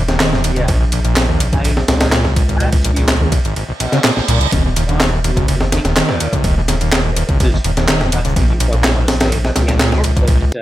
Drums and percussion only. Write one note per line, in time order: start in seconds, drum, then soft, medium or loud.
0.08 snare soft
0.08 closed hi-hat soft
0.20 snare loud
0.20 clap loud
0.20 closed hi-hat soft
0.20 ride medium
0.33 snare soft
0.44 closed hi-hat medium
0.44 ride medium
0.56 closed hi-hat soft
0.68 kick loud
0.68 closed hi-hat soft
0.68 ride medium
0.92 closed hi-hat medium
0.92 ride medium
1.05 closed hi-hat soft
1.16 snare loud
1.16 clap loud
1.16 closed hi-hat soft
1.16 ride medium
1.40 closed hi-hat medium
1.40 ride medium
1.53 kick loud
1.53 closed hi-hat soft
1.64 closed hi-hat soft
1.64 ride medium
1.77 snare soft
1.88 snare loud
1.88 closed hi-hat medium
1.88 ride medium
2.01 snare loud
2.01 closed hi-hat soft
2.01 ride medium
2.12 snare loud
2.12 clap loud
2.12 closed hi-hat soft
2.12 ride medium
2.25 snare soft
2.36 kick loud
2.36 closed hi-hat medium
2.36 ride medium
2.49 closed hi-hat soft
2.60 closed hi-hat soft
2.60 ride medium
2.72 kick loud
2.72 ride medium
2.85 closed hi-hat medium
2.96 closed hi-hat soft
2.96 ride medium
3.08 snare loud
3.08 clap loud
3.08 closed hi-hat soft
3.08 ride medium
3.32 kick loud
3.32 closed hi-hat medium
3.32 ride medium
3.45 closed hi-hat soft
3.56 closed hi-hat soft
3.56 ride medium
3.80 closed hi-hat medium
3.80 ride medium
3.92 snare soft
3.92 closed hi-hat soft
4.04 snare loud
4.04 clap loud
4.04 closed hi-hat soft
4.04 ride medium
4.17 snare soft
4.28 closed hi-hat medium
4.28 ride medium
4.41 closed hi-hat soft
4.52 kick loud
4.52 closed hi-hat soft
4.52 ride medium
4.76 closed hi-hat medium
4.76 ride medium
4.89 closed hi-hat soft
5.00 snare loud
5.00 clap loud
5.00 closed hi-hat soft
5.00 ride medium
5.24 closed hi-hat medium
5.24 ride medium
5.37 kick loud
5.37 closed hi-hat soft
5.48 closed hi-hat soft
5.48 ride medium
5.61 snare soft
5.72 snare medium
5.72 closed hi-hat medium
5.72 ride medium
5.85 snare soft
5.85 closed hi-hat soft
5.96 snare loud
5.96 clap loud
5.96 closed hi-hat soft
5.96 ride medium
6.09 snare soft
6.20 closed hi-hat medium
6.20 ride medium
6.33 kick medium
6.33 closed hi-hat soft
6.44 kick loud
6.44 closed hi-hat soft
6.44 ride medium
6.68 snare soft
6.68 closed hi-hat medium
6.68 ride medium
6.81 closed hi-hat soft
6.81 ride soft
6.92 snare loud
6.92 clap loud
6.92 closed hi-hat soft
6.92 ride loud
7.17 closed hi-hat medium
7.17 ride medium
7.29 kick medium
7.29 closed hi-hat soft
7.40 kick loud
7.40 closed hi-hat soft
7.40 ride medium
7.64 closed hi-hat medium
7.64 ride medium
7.77 snare soft
7.77 closed hi-hat soft
7.88 snare loud
7.88 clap loud
7.88 closed hi-hat soft
7.88 ride medium
8.01 snare soft
8.12 closed hi-hat medium
8.12 ride medium
8.25 closed hi-hat soft
8.36 kick loud
8.36 closed hi-hat soft
8.36 ride medium
8.60 closed hi-hat medium
8.60 ride medium
8.73 closed hi-hat soft
8.84 snare loud
8.84 clap loud
8.84 closed hi-hat soft
8.84 ride medium
9.08 snare loud
9.08 closed hi-hat medium
9.08 ride medium
9.20 snare loud
9.20 closed hi-hat soft
9.20 ride medium
9.32 closed hi-hat soft
9.32 ride medium
9.45 snare soft
9.56 snare medium
9.56 closed hi-hat medium
9.56 ride medium
9.68 snare soft
9.68 closed hi-hat soft
9.79 snare loud
9.79 clap loud
9.79 closed hi-hat soft
9.79 ride medium
9.92 snare soft
10.04 closed hi-hat medium
10.04 ride medium
10.16 kick loud
10.16 closed hi-hat soft
10.28 kick loud
10.28 closed hi-hat soft
10.28 ride medium